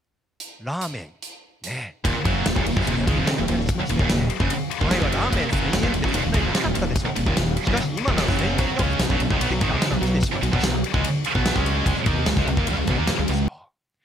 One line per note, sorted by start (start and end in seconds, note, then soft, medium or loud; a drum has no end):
0.40 closed hi-hat medium
0.81 closed hi-hat medium
1.22 closed hi-hat medium
1.64 closed hi-hat medium
2.04 2.14 D#1 medium
2.04 2.14 D#2 medium
2.04 2.14 A#2 medium
2.04 kick medium
2.04 ride medium
2.15 muted distorted electric guitar stroke medium
2.15 muted fingered electric bass stroke soft
2.25 2.44 F#1 medium
2.25 2.45 F#2 medium
2.25 2.45 C#3 medium
2.25 2.45 F#3 loud
2.25 kick loud
2.25 ride medium
2.45 2.55 D#1 medium
2.45 2.54 D#2 medium
2.45 2.55 A#2 medium
2.45 snare loud
2.45 ride loud
2.56 2.65 D#1 medium
2.56 2.65 D#2 medium
2.56 2.65 A#2 loud
2.56 kick loud
2.66 2.76 D#1 medium
2.66 2.76 D#2 medium
2.66 2.76 A#2 medium
2.66 ride medium
2.76 2.86 F#1 loud
2.76 2.86 F#2 medium
2.76 2.86 C#3 medium
2.76 kick loud
2.87 2.96 D#1 medium
2.87 2.95 D#2 medium
2.87 2.96 A#2 loud
2.87 ride loud
2.96 3.06 D#1 medium
2.96 3.07 D#2 medium
2.96 3.07 A#2 medium
3.07 3.17 C#2 medium
3.07 3.17 C#3 medium
3.07 3.17 G#3 medium
3.07 kick loud
3.07 ride medium
3.17 3.27 F1 medium
3.17 3.27 F2 medium
3.17 3.27 C3 medium
3.27 muted distorted electric guitar stroke medium
3.27 snare loud
3.27 ride medium
3.38 3.48 D#1 medium
3.38 3.47 D#2 medium
3.38 3.47 A#2 medium
3.48 3.68 D#1 medium
3.48 3.65 D#2 medium
3.48 3.65 A#2 medium
3.48 ride medium
3.69 kick loud
3.69 ride medium
3.80 muted fingered electric bass stroke soft
3.80 muted distorted electric guitar stroke medium
3.89 3.99 D#1 medium
3.89 3.99 D#2 medium
3.89 4.00 A#2 medium
3.89 ride medium
3.99 4.09 D#1 medium
3.99 4.08 D#2 medium
3.99 4.09 A#2 loud
3.99 kick medium
4.09 4.30 D#1 medium
4.09 4.26 D#2 medium
4.09 4.27 A#2 medium
4.09 snare loud
4.09 ride medium
4.30 ride medium
4.40 4.50 F#1 loud
4.40 4.50 F#2 medium
4.40 4.50 C#3 loud
4.40 kick loud
4.50 ride medium
4.71 ride medium
4.81 5.00 D#1 medium
4.81 5.01 D#2 medium
4.81 5.01 A#2 loud
4.81 5.02 D#3 medium
4.81 kick medium
4.91 snare loud
4.91 ride medium
5.02 5.30 F#1 medium
5.02 5.32 F#2 medium
5.02 5.32 C#3 medium
5.02 5.33 F#3 medium
5.02 kick loud
5.12 ride medium
5.32 5.42 D#1 medium
5.32 5.42 D#2 medium
5.32 5.43 A#2 loud
5.32 kick medium
5.32 ride medium
5.43 muted fingered electric bass stroke soft
5.43 muted distorted electric guitar stroke medium
5.53 5.72 F#1 medium
5.53 5.73 F#2 medium
5.53 5.73 C#3 medium
5.53 5.73 F#3 loud
5.53 kick loud
5.53 ride medium
5.73 5.82 D#1 medium
5.73 5.82 D#2 medium
5.73 5.83 A#2 medium
5.73 snare loud
5.73 ride medium
5.83 5.92 D#1 medium
5.83 5.92 D#2 medium
5.83 5.93 A#2 loud
5.83 kick loud
5.93 6.03 D#1 medium
5.93 6.03 D#2 medium
5.93 6.04 A#2 medium
5.93 ride medium
6.04 6.13 F#1 loud
6.04 6.13 F#2 medium
6.04 6.14 C#3 loud
6.04 kick loud
6.13 6.24 D#1 medium
6.13 6.22 D#2 medium
6.13 6.23 A#2 medium
6.13 ride loud
6.24 6.33 D#1 medium
6.24 6.34 D#2 medium
6.24 6.33 A#2 medium
6.34 6.44 C#2 medium
6.34 6.44 C#3 medium
6.34 6.44 G#3 loud
6.34 kick loud
6.34 ride medium
6.44 6.55 F1 medium
6.44 6.54 F2 medium
6.44 6.54 C3 medium
6.54 muted distorted electric guitar stroke medium
6.54 snare loud
6.54 ride loud
6.64 6.75 D#1 medium
6.64 6.74 D#2 medium
6.64 6.74 A#2 medium
6.75 6.95 D#1 medium
6.75 6.92 D#2 medium
6.75 6.92 A#2 medium
6.75 ride medium
6.96 kick loud
6.96 ride medium
7.06 muted distorted electric guitar stroke medium
7.06 muted fingered electric bass stroke soft
7.16 7.26 D#1 medium
7.16 7.25 D#2 medium
7.16 7.25 A#2 medium
7.16 ride medium
7.26 7.36 D#1 medium
7.26 7.35 D#2 medium
7.26 7.35 A#2 medium
7.26 kick loud
7.36 7.56 D#1 medium
7.36 7.53 D#2 medium
7.36 7.53 A#2 medium
7.36 snare loud
7.36 ride loud
7.57 ride medium
7.67 7.77 F#1 loud
7.67 7.77 F#2 medium
7.67 7.77 C#3 medium
7.67 kick loud
7.77 ride loud
7.97 ride medium
8.08 8.27 D#1 medium
8.08 8.28 D#2 medium
8.08 8.28 A#2 loud
8.08 8.29 D#3 medium
8.08 kick loud
8.18 snare loud
8.18 ride medium
8.28 8.57 F#1 medium
8.28 8.59 F#2 medium
8.28 8.59 C#3 medium
8.28 8.59 F#3 loud
8.28 kick loud
8.39 ride medium
8.58 8.69 B1 medium
8.58 8.68 B2 medium
8.58 8.69 F#3 loud
8.58 kick loud
8.58 ride medium
8.69 muted distorted electric guitar stroke medium
8.69 muted fingered electric bass stroke soft
8.79 8.98 C#2 medium
8.79 9.00 C#3 medium
8.79 9.00 G#3 medium
8.79 9.00 C#4 medium
8.79 kick loud
8.79 ride medium
8.99 9.09 B1 medium
8.99 9.10 B2 medium
8.99 9.10 F#3 medium
8.99 snare loud
8.99 ride medium
9.10 9.19 B1 medium
9.10 9.20 B2 medium
9.10 9.21 F#3 loud
9.10 kick loud
9.20 9.30 B1 medium
9.20 9.30 B2 medium
9.20 9.31 F#3 medium
9.20 ride medium
9.30 9.40 C#2 loud
9.30 9.41 C#3 medium
9.30 9.41 G#3 medium
9.30 kick loud
9.41 9.49 B1 medium
9.41 9.50 B2 medium
9.41 9.50 F#3 loud
9.41 ride loud
9.50 9.60 B1 medium
9.50 9.61 B2 medium
9.50 9.62 F#3 medium
9.61 9.71 G#1 medium
9.61 9.71 G#2 medium
9.61 9.71 D#3 loud
9.61 kick loud
9.61 ride medium
9.71 9.81 C#2 medium
9.71 9.81 C#3 medium
9.71 9.81 G#3 medium
9.82 muted fingered electric bass stroke soft
9.82 muted distorted electric guitar stroke medium
9.82 snare loud
9.82 ride loud
9.91 10.01 B1 medium
9.91 10.00 B2 medium
9.91 10.00 F#3 medium
10.01 10.21 B1 medium
10.01 10.18 B2 medium
10.01 10.18 F#3 medium
10.01 ride medium
10.23 kick loud
10.23 ride loud
10.32 muted fingered electric bass stroke soft
10.32 muted distorted electric guitar stroke medium
10.42 10.52 B1 medium
10.42 10.52 B2 medium
10.42 10.52 F#3 medium
10.42 ride medium
10.53 10.62 B1 medium
10.53 10.63 B2 medium
10.53 10.63 F#3 loud
10.53 kick loud
10.63 10.82 B1 medium
10.63 10.80 B2 medium
10.63 10.80 F#3 medium
10.63 snare loud
10.63 ride loud
10.84 ride medium
10.94 11.04 C#2 loud
10.94 11.04 C#3 medium
10.94 11.04 G#3 medium
10.94 kick loud
11.04 ride loud
11.25 ride medium
11.35 11.54 B1 medium
11.35 11.55 B2 medium
11.35 11.55 F#3 medium
11.35 11.55 B3 medium
11.35 kick loud
11.46 snare loud
11.46 ride medium
11.56 11.84 C#2 medium
11.56 11.85 C#3 medium
11.56 11.86 G#3 medium
11.56 11.86 C#4 medium
11.56 kick medium
11.66 ride medium
11.86 11.95 C#2 medium
11.86 11.96 C#3 medium
11.86 11.96 G#3 loud
11.86 kick medium
11.86 ride medium
11.97 muted fingered electric bass stroke soft
11.97 muted distorted electric guitar stroke medium
12.06 12.25 D#2 medium
12.06 12.26 D#3 medium
12.06 12.27 A#3 medium
12.06 12.27 D#4 medium
12.06 kick loud
12.06 ride medium
12.26 12.36 C#2 medium
12.26 12.36 C#3 medium
12.26 12.36 G#3 medium
12.26 snare loud
12.26 ride medium
12.37 12.46 C#2 medium
12.37 12.47 C#3 medium
12.37 12.47 G#3 loud
12.37 kick loud
12.37 snare soft
12.47 12.56 C#2 medium
12.47 12.57 C#3 medium
12.47 12.58 G#3 medium
12.47 ride medium
12.57 12.67 D#2 loud
12.57 12.67 D#3 medium
12.57 12.67 A#3 medium
12.57 kick loud
12.67 12.77 C#2 medium
12.67 12.77 C#3 loud
12.67 12.77 G#3 loud
12.67 ride medium
12.78 12.87 C#2 medium
12.78 12.88 C#3 medium
12.78 12.88 G#3 medium
12.87 12.97 B1 medium
12.87 12.98 B2 medium
12.87 12.98 F#3 medium
12.87 kick medium
12.87 ride medium
12.98 13.08 D#2 medium
12.98 13.08 D#3 medium
12.98 13.08 A#3 medium
13.07 muted fingered electric bass stroke soft
13.07 muted distorted electric guitar stroke medium
13.07 snare loud
13.07 ride medium
13.19 13.28 C#2 medium
13.19 13.28 C#3 medium
13.19 13.29 G#3 medium
13.28 13.48 C#2 medium
13.28 13.46 C#3 medium
13.28 13.46 G#3 medium
13.28 ride medium